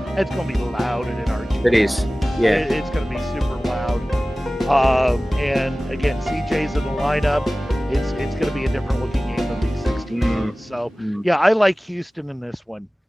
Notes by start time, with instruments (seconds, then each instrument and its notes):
0.06 analog synth bass C2, twelve-string acoustic guitar A#3 D#4, clean electric guitar G4 A#4, upright piano D#5, closed hi-hat
0.10 twelve-string acoustic guitar G3
0.30 analog synth bass C2, twelve-string acoustic guitar C3 G3 A#3 D#4, clean electric guitar D#4 G4, closed hi-hat
0.54 analog synth bass C2, twelve-string acoustic guitar G3 A#3 D#4, clean electric guitar D#4 G4, kick, closed hi-hat
0.78 analog synth bass C2, twelve-string acoustic guitar C3 G3 A#3 D#4, clean electric guitar G4 C5, snare, closed hi-hat
1.02 analog synth bass C2, twelve-string acoustic guitar G3 A#3 D#4, clean electric guitar G4 A#4, closed hi-hat
1.26 analog synth bass C2, twelve-string acoustic guitar C3 G3 A#3 D#4, kick, closed hi-hat
1.49 analog synth bass C2, twelve-string acoustic guitar G3 A#3 D#4, clean electric guitar G#4 C5, kick, closed hi-hat
1.73 analog synth bass C2, twelve-string acoustic guitar C3 G3 A#3 D#4, clean electric guitar D#4 G4, snare, closed hi-hat
1.97 analog synth bass C2, twelve-string acoustic guitar G3 A#3 D#4, kick, open hi-hat
2.21 analog synth bass F1, twelve-string acoustic guitar F2 C3 F3 G#3 C4 G4, clean electric guitar C4 G4, kick, crash
2.44 analog synth bass F1, twelve-string acoustic guitar G#3 C4 G4, clean electric guitar F4 G#4, upright piano F5, closed hi-hat
2.48 twelve-string acoustic guitar F3
2.69 analog synth bass F1, twelve-string acoustic guitar F2 C3 F3 G#3 C4 G4, clean electric guitar G#4 C5, snare, closed hi-hat
2.93 analog synth bass F1, twelve-string acoustic guitar F3 G#3 C4 G4, clean electric guitar G#4 C5, kick, closed hi-hat
3.15 analog synth bass F1, twelve-string acoustic guitar F3 G#3, clean electric guitar F4 G#4, upright piano D5, closed hi-hat
3.19 twelve-string acoustic guitar C4 G4
3.40 analog synth bass F1, twelve-string acoustic guitar F3 G#3 C4 G4, clean electric guitar G#4 C5, kick, closed hi-hat
3.64 analog synth bass F1, twelve-string acoustic guitar F2 C3 F3 G#3 C4 G4, clean electric guitar G#4 D5, snare, closed hi-hat
3.88 analog synth bass F1, twelve-string acoustic guitar F3 G#3 C4 G4, clean electric guitar G4 A#4, kick, closed hi-hat
4.09 analog synth bass F1, twelve-string acoustic guitar F2 C3 F3, clean electric guitar G#4, upright piano C5, kick, closed hi-hat
4.14 twelve-string acoustic guitar G#3 C4 G4, clean electric guitar F4
4.36 analog synth bass F1, twelve-string acoustic guitar F3 G#3 C4 G4, clean electric guitar F4 G#4, closed hi-hat
4.46 upright piano A#4
4.60 analog synth bass F1, twelve-string acoustic guitar F2 C3 F3 G#3 C4 G4, clean electric guitar G#4 C5, snare, closed hi-hat
4.81 analog synth bass F1, twelve-string acoustic guitar G4, upright piano G#4, clean electric guitar A#4, kick, closed hi-hat
4.85 twelve-string acoustic guitar F3 G#3 C4, clean electric guitar G5
5.07 analog synth bass F1, twelve-string acoustic guitar F3 G#3 C4 G4, kick, closed hi-hat
5.31 analog synth bass F1, twelve-string acoustic guitar F3 G#3 C4 G4, clean electric guitar G#4 C5, kick, closed hi-hat
5.55 analog synth bass F1, twelve-string acoustic guitar F2 C3 F3 G#3 C4 G4, clean electric guitar C4 F4, snare, closed hi-hat
5.79 analog synth bass F1, twelve-string acoustic guitar F3 G#3 C4 G4, closed hi-hat
6.02 analog synth bass G1, twelve-string acoustic guitar G2 D3 F3 A#3 D4 G4, clean electric guitar D4 F4, kick, closed hi-hat
6.26 analog synth bass G1, twelve-string acoustic guitar A#3 D4 G4, clean electric guitar D#4 G4, upright piano F5, closed hi-hat
6.30 twelve-string acoustic guitar F3
6.50 analog synth bass G1, twelve-string acoustic guitar G2 D3 F3 A#3 D4 G4, clean electric guitar G4 A#4, snare, closed hi-hat
6.74 analog synth bass G1, twelve-string acoustic guitar F3 A#3 D4 G4, clean electric guitar G4 A#4, kick, closed hi-hat
6.98 analog synth bass G1, twelve-string acoustic guitar F3 A#3 D4, clean electric guitar D4 G4, upright piano D5, closed hi-hat
7.02 twelve-string acoustic guitar G4
7.22 analog synth bass G1, twelve-string acoustic guitar F3 A#3 D4 G4, clean electric guitar G4 A#4, kick, closed hi-hat
7.33 upright piano C5
7.46 analog synth bass G1, twelve-string acoustic guitar G2 D3 F3 A#3 D4 G4, clean electric guitar A#4 D5, snare, closed hi-hat
7.69 analog synth bass G1, twelve-string acoustic guitar A#3 D4 G4, clean electric guitar G4 A#4, upright piano A#4, kick, closed hi-hat
7.73 twelve-string acoustic guitar F3
7.94 analog synth bass G1, twelve-string acoustic guitar G2 D3 F3 A#3 D4 G4, clean electric guitar D4 G4, kick, closed hi-hat
8.18 analog synth bass G1, twelve-string acoustic guitar F3 A#3 D4 G4, clean electric guitar D#4 G4, closed hi-hat
8.42 analog synth bass G1, twelve-string acoustic guitar G2 D3 F3 A#3 D4 G4, clean electric guitar G4 C5, snare, closed hi-hat
8.66 analog synth bass G1, twelve-string acoustic guitar F3 A#3 D4 G4, clean electric guitar G4 A#4, kick, closed hi-hat
8.90 analog synth bass G1, twelve-string acoustic guitar F3 A#3 D4 G4, kick, closed hi-hat
9.14 analog synth bass G1, twelve-string acoustic guitar F3 A#3 D4 G4, clean electric guitar G#4 C5, kick, closed hi-hat
9.37 analog synth bass G1, twelve-string acoustic guitar G2 D3 F3 A#3 D4 G4, clean electric guitar D4 F4, snare, closed hi-hat
9.61 analog synth bass G1, twelve-string acoustic guitar F3 A#3 D4 G4, kick, open hi-hat
9.85 analog synth bass C2, twelve-string acoustic guitar C3 D#3 A#3 C4 G4, clean electric guitar D#4, upright piano C5, kick, snare
10.21 analog synth bass C2, twelve-string acoustic guitar C3 D#3 A#3 C4 G4, clean electric guitar D#4, upright piano C5, kick, crash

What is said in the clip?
It's going to be loud at NRG. It tomorrow. is. Yeah, It- it's going to be super loud. Um, and again, CJ's in the lineup. It's it's going to be a different looking game than Week 16 Mm. So Mm. yeah, I like Houston in this one.